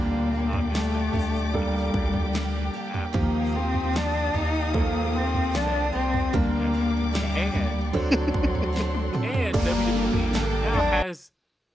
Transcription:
Already playing: D2 A#2 D3 G3 A#3 D4 G4 D5 G5 D6
0.33 A#3 D4 G4
0.53 floor tom
0.71 G3 A3 D4, snare
0.76 G4
1.13 D2 D4 G4, floor tom
1.53 G3 A#3 D4 A4, floor tom
1.93 D2, kick
2.14 floor tom
2.33 G3 A#3 D4 G4, snare
2.74 A#3 D4 G4
2.94 floor tom
3.13 D#2 D#3 F3 A#3 D#4 G4 F5 D#6, kick, floor tom
3.53 A#3 C4 D#4 G4
3.74 floor tom
3.93 F3 A#3 D4 G4, snare
4.34 D#2 A#3 D#4 G4, floor tom
4.74 D#3 F3 A#3 A4, kick, floor tom
5.16 C4
5.34 floor tom
5.53 C2 F3 A#3 D4 G4, snare
5.93 C2 A#3 C4 D#4 G4
6.14 floor tom
6.33 D2 D3 G3 A#3 D4 G4 A#4 D5 D6, kick, floor tom
6.73 A#3 D4 G4
7.13 G3 A#3 D4 G4, snare
7.53 D2 A#3 D4 G4, floor tom
7.93 D2 D3 F#3 C4 D4 A4 F#5 C6, floor tom
8.34 D2, kick
8.55 floor tom
8.73 F#3 C4 D4 A4, snare
8.95 high tom
9.13 C4 D4 A4, mid tom
9.34 floor tom
9.53 G1 G2 D3 G3 A3 A#3 D4 G4 A4 D5 G5 A5 D6, kick, floor tom, crash, downlifter
9.59 A#3
9.93 G3 A#3 D4 A4
10.13 A1, floor tom
10.33 G2 D3 G3 A#3 D4 A4, snare
10.73 G3 A#3 D4 A4, floor tom

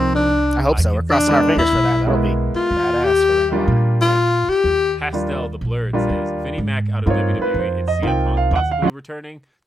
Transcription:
Already playing: C2 F3 A#3 C4 D#4
0.16 D4
0.78 E2
1.11 D4
1.27 G#3 A#3 B3 D4
1.57 D#2 E4
1.73 B1
2.06 G#3 A#3 B3 E4
2.54 F4, muted upright bass stroke
2.71 D#2
3.04 G4
3.52 G3 A#3 D4 F4
3.68 A#2
4.02 F4
4.48 G4, muted upright bass stroke
4.64 D#2
5.13 G3 A#3 D4 F4
5.61 A#1
5.93 G3 A#3 D4 F4
6.10 D#2
6.58 G#2
7.06 G2 A#3 C4 D#4 F4
7.10 C#5
7.38 B4, muted upright bass stroke
7.54 F2
7.59 C5
7.88 D#5
8.02 C2 A#3 C4 D#4 F4
8.07 G5
8.37 F5
8.51 D#2
8.56 F#5
8.71 F5
8.82 F#3 G#3 C#4 F4

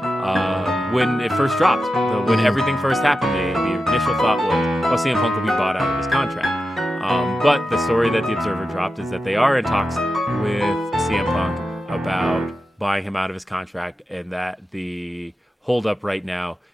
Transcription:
0.02 B2 E5 B5 E6
0.35 G1 G2 G#5 E6 G#6
0.65 F#2 D#5 A5 D#6
0.99 D#3 A3 F#4 F#5 D#6 F#6
1.30 G#2 E5 E6
1.50 D#5 D#6
1.62 G#3 B3 E4 C#5 C#6
1.82 B4 B5
1.93 B2 B4 F#5 B5
2.26 F#3 B3 D#4 D#5 B5 D#6
2.58 F#2 D#5 B5 D#6
2.89 F#3 B3 D#4 F#5 D#6 F#6
3.21 C#2 C#5 A#5 C#6
3.54 E3 A#3 E4 E5 C#6 E6
3.86 D#2 D#5 D#6
4.06 C#5 C#6
4.18 F#3 B3 D#4 B4 B5
4.38 A4 A5
4.50 E2 B4 G#5 B5
4.82 E3 B3 G#4 E5 B5 E6
5.14 G#2 D#5 C6 D#6
5.47 F#3 C4 G#4 F#5 D#6 F#6
5.79 C#2 E5 C#6 E6
6.11 E3 C#4 G#4 G#5 E6 G#6
6.43 F#2 G#5 E6 G#6
6.76 E3 C#4 F#4 A#5 F#6 A#6
7.09 B2 B4 F#5 B5
7.40 D#3 B3 A4 D#5 B5 D#6
7.71 E2 E3 B3 G#4 D#5 B5 D#6
8.03 B2 D#3 A3 G#4 C#5 C#6
8.23 D#5 D#6
8.35 E2 E5 B5 E6
8.68 E3 G#3 G#4
9.00 B2
9.32 E3 G#3 G#4
9.64 E1 E2 E5 B5 E6
9.95 E3 G#3 E4 D#5 D#6
10.15 C#5 C#6
10.27 B1 B2
10.60 E3 G#3 E4 B4 G#5 B5
10.92 E1 E2 A4 A5
11.13 B4 B5
11.25 E1 E2 C5 A5 C6
11.58 E3 A3 E4
11.89 E1 E2
12.19 E2 B2 G#3 B3 E4 G#4 E6

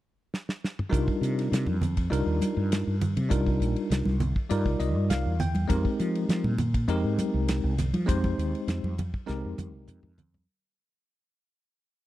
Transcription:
0.34 snare
0.49 snare
0.64 snare
0.79 mid tom
0.89 C2 G3 D4 D#4 F4 A#4, kick
0.94 hi-hat pedal, ride
1.08 kick
1.21 C3, hi-hat pedal, ride
1.39 snare, ride
1.52 C3, snare, hi-hat pedal, ride
1.66 F2, high conga
1.82 hi-hat pedal, ride, low conga
1.97 kick, ride
2.10 C2 G3 D4 D#4 F4 A#4, hi-hat pedal, ride
2.26 D#2
2.42 hi-hat pedal, ride, high conga
2.57 G2
2.72 snare, hi-hat pedal, ride
2.87 G2
3.01 hi-hat pedal, ride, low conga
3.16 C3, ride, high conga
3.29 C2 G3 D4 D#4 F4 A#4, kick, hi-hat pedal, ride
3.46 kick
3.60 A#1, hi-hat pedal, ride
3.76 ride
3.90 C2, snare, hi-hat pedal, ride
4.05 C2, snare, high conga
4.20 hi-hat pedal, ride, low conga
4.36 kick
4.49 G2 G3 D#4 F4 A#4 D5, hi-hat pedal, ride
4.66 C2, kick
4.79 C2 D#5, hi-hat pedal, ride
4.96 G2
5.10 C2 F5, snare, hi-hat pedal, ride
5.25 E2
5.40 G5, hi-hat pedal, ride, low conga
5.55 ride, high conga
5.68 F2 G#3 C4 D#4 G4 A#4, kick, hi-hat pedal, ride
5.85 kick
5.99 F3, hi-hat pedal, ride
6.15 ride
6.29 F3, snare, hi-hat pedal, ride
6.44 A#2, high conga
6.58 hi-hat pedal, ride, low conga
6.74 kick, ride
6.88 F2 G#3 C4 D#4 G4 A#4, hi-hat pedal, ride
7.04 G#2
7.18 hi-hat pedal, ride, high conga
7.34 C2
7.48 snare, hi-hat pedal, ride
7.64 C2
7.78 snare, hi-hat pedal, ride, low conga
7.94 F3, ride, high conga
8.06 F2 G#3 C4 D#4 G4 C5, kick, hi-hat pedal, ride
8.24 kick, high conga
8.38 D#2, hi-hat pedal, ride
8.55 ride
8.67 F2, snare, hi-hat pedal, ride
8.83 F2, high conga
8.98 hi-hat pedal, ride, high conga, low conga
9.14 kick
9.26 C2 G#3 C4 D#4 G4 A#4, snare, hi-hat pedal
9.45 F2
9.58 F2, hi-hat pedal, high tom, high conga, low conga
9.74 C2
9.88 F2, hi-hat pedal, mid tom
10.03 F2, mid tom
10.18 floor tom, hi-hat pedal, low conga
10.34 floor tom, high conga

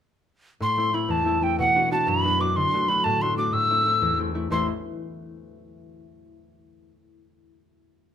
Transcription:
0.60 A2 C6
0.77 A3 C4 E4
0.93 A3 C4 E4 B5
1.08 E2 A5
1.25 A3 C4 E4
1.41 A3 C4 E4 G5
1.59 B2 F#5
1.75 B3 D4 F#4
1.91 B3 D4 F#4 A5
2.07 F#2 B5
2.24 B3 D4 F#4
2.39 B3 D4 F#4 D6
2.56 D3 C6
2.74 A3 D4 F#4
2.89 A3 D4 F#4 B5
3.04 A2 A5
3.22 A3 D4 F#4 C6
3.38 A3 D4 F#4 D6
3.53 A2 E6
3.70 A3 C4 E4
3.86 A3 C4 E4
4.01 E2
4.19 A3 C4 E4
4.34 A3 C4 E4
4.50 A1 E2 A3 E4 C5 E5 C6

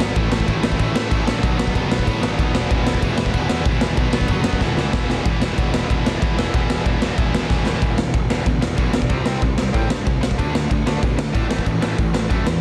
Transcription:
Already playing: D#4
0.00 G#1 B2 D#3 F#3 B3, snare
0.15 A1 A2 E3 A3 C#4 E4, kick, crash
0.30 A1 A2 E3 A3 C#4 E4, snare
0.40 kick
0.46 A1 A2 E3 A3 C#4 E4, kick, crash
0.61 A1 A2 E3 A3 C#4 E4, snare
0.72 kick
0.78 A1 A2 E3 A3 C#4 E4, kick, crash
0.94 A2 E3 A3 C#4 E4, snare
1.10 A1 A2 E3 A3 C#4 E4, kick, crash
1.26 A#1 A2 E3 A3 C#4 E4, snare
1.41 B1 B2 D#3 F#3 B3 D#4, kick, crash
1.57 B1 B2 D#3 F#3 B3 D#4, snare
1.67 kick
1.74 F#1 B2 D#3 F#3 B3 D#4, kick, crash
1.88 B1 B2 F#3 B3 D#4, snare
1.92 B2 D#3
1.99 kick
2.06 A2 B2 D#3 F#3 B3 D#4, kick, crash
2.22 A1 B2 D#3 F#3 B3 D#4, snare
2.39 D#2 B2 D#3 F#3 B3 D#4, kick, crash
2.53 E1 E2 B2 E3 G#3 B3 E4, snare
2.70 E1 E2 B2 E3 G#3 B3 E4, kick, crash
2.86 E1 E2 B2 E3 G#3 B3 E4, snare
2.94 kick
3.01 E1 E2 B2 E3 G#3 B3 E4, kick, crash
3.18 E1 E2 B2 E3 G#3 B3 E4, snare
3.26 kick
3.34 E1 E2 B2 E3 G#3 B3 E4, kick, crash
3.49 E2 B2 E3 G#3 B3 E4, snare
3.65 E1 E2 B2 E3 G#3 B3 E4, kick, crash
3.80 E1 E2 B2 E3 G#3 B3 E4, snare
3.95 B1 B2 D#3 F#3 B3 D#4, kick, crash
4.11 B1 B2 D#3 F#3 B3 D#4, snare
4.15 B2
4.21 kick
4.27 F#1 B2 D#3 F#3 B3 D#4, kick, crash
4.31 B3
4.43 F#2 B2 D#3 F#3 B3 D#4, snare
4.53 kick
4.59 E1 E2 B2 E3 G#3 B3 E4, kick, snare
4.76 C#2 E2 B2 E3 G#3 B3 E4, snare
4.91 E1 E2 B2 E3 G#3 B3 E4, kick, snare
5.08 E1 E2 B2 E3 G#3 B3 E4, snare
5.23 E1 E2 B2 E3 G#3 B3, kick, ride
5.27 E4
5.41 E1, snare
5.57 E1 E2 B2 E3, kick, ride
5.73 E1 E2 B2 E3, snare
5.88 E1 E2 B2 E3 G#3 B3 E4, kick, ride
6.05 E1, snare
6.21 E2 B2 E3, kick, ride
6.37 E1 E2 B2 E3, snare
6.53 E1 E2 B2 E3 G#3 B3 E4, kick, ride
6.70 E1, snare
6.85 E1 E2 B2 E3, kick, ride
7.01 E1 E2 B2 E3, snare
7.16 E1 E2 B2 E3 G#3 B3 E4, kick, ride
7.35 snare
7.48 E1 E2 B2 E3, kick, snare
7.65 E1 E2 B2 E3, snare
7.81 E1 E2 B2 E3, kick, crash
7.97 E1 E2 B2, snare
8.14 E1 E2 B2, kick, crash
8.29 E1 E2 B2 E3, snare
8.46 D2 E2 B2, kick, crash
8.61 E2 B2, snare
8.77 B1 E2 B2 E3, kick, crash
8.93 D2 E2 B2, snare
9.02 kick
9.09 C2 C3 G3 C4, kick, crash
9.26 C2 C3 G3 C4, snare
9.42 C2 C3 G3, kick, crash
9.57 C2 C3 G3, snare
9.73 A2 C3 G3 C4, kick, crash
9.89 G2 C3 G3, snare
10.05 C2 C3 G3, kick, crash
10.21 C2 C3 G3, snare
10.31 kick
10.38 D2 D3 A3 D4, kick, crash
10.54 D2 D3 A3, snare
10.69 D2 D3 A3, kick, crash
10.86 D2 D3 A3 D4, snare
11.02 B2 D3 A3, kick, crash
11.17 D3 A3, snare
11.33 A2 D3 A3 D4, kick, crash
11.48 A1 A2 E3 A3, snare
11.59 kick
11.65 A1 A2 E3, kick, crash
11.81 A1 A2 E3 A3, snare
11.97 A1 A2 E3, kick, crash
12.13 A1 A2 E3, snare
12.29 F#2 A2 E3 A3, kick, crash
12.45 E2 A2 E3, snare

